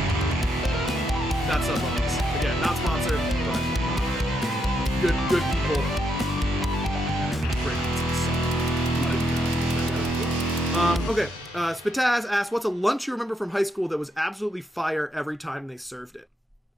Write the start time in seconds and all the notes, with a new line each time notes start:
0.08 G1 G2 D3 G3, floor tom
0.21 floor tom
0.30 E1 E2 B2, floor tom
0.40 E1 E2 B2 E3, kick, open hi-hat
0.64 E1 C5, kick
0.74 A#4
0.86 D2 B4, snare, open hi-hat
0.96 E5
1.09 E1 G5, kick
1.15 B5
1.22 A5
1.30 E1 G5, kick, open hi-hat
1.40 F#5
1.51 E1 E5, kick
1.62 D5
1.72 E1 E5, open hi-hat
1.76 snare
1.81 F#5
1.89 E5
1.96 E1 E2 B2 E3 D5, kick
2.07 F#5
2.18 E1 E2 B2 G5, kick, open hi-hat
2.22 E3
2.31 F#5
2.40 E1 D5, kick
2.52 E5
2.63 E1 G5, snare, open hi-hat
2.74 F#5
2.85 E1 E5, kick
2.95 D5
3.06 E1 E5, kick, open hi-hat
3.18 D5
3.29 E1 C5, kick
3.40 A#4
3.51 E1 B4, snare, open hi-hat
3.73 B1 E2 B2 E3, kick
3.95 C2 C3 G3, kick, open hi-hat
3.99 C4
4.20 C2, kick
4.42 A2, snare, open hi-hat
4.64 C2, kick
4.86 C2, kick, open hi-hat
5.09 C2, kick
5.19 D6
5.29 F#1 C6, snare, open hi-hat
5.41 G5
5.51 G1 G2 D3 G3 E5, kick
5.64 C5
5.75 G1 B4, kick, open hi-hat
5.87 D5
5.97 G1 G5, kick
6.09 B5
6.19 G1 B5, snare, open hi-hat
6.30 D6
6.42 G1, kick
6.63 G1 B5, kick, open hi-hat
6.74 A5
6.85 G1 G5, kick
6.96 F#5
7.07 G1 G2 D3 G3 G5, high tom
7.32 D#2, snare
7.43 floor tom
7.50 E1 E2 B2, kick, crash
7.54 E3
7.75 crash
7.84 ride
7.93 crash
8.00 ride
8.09 crash
8.17 ride
8.26 crash
8.34 ride
8.43 crash
8.51 ride
8.59 crash
8.68 ride
8.77 crash
8.86 ride
8.95 crash
9.03 ride
9.12 crash
9.20 ride
9.28 crash
9.36 ride
9.45 crash
9.53 ride
9.61 crash
9.70 ride
9.79 crash
9.88 ride
9.96 crash
10.05 ride
10.15 crash
10.23 ride
10.31 crash
10.40 ride
10.49 crash
10.57 ride
10.66 crash
10.74 ride
10.96 kick, crash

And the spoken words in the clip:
Um that stuff owns. Again, not sponsored, but uh, good good people um, and great hot sauce. So you Nice. can uh, you can snag that up if you want. Um, okay, uh, Spitaz asks, "What's a lunch you remember from high school that was absolutely fire every time they served it?"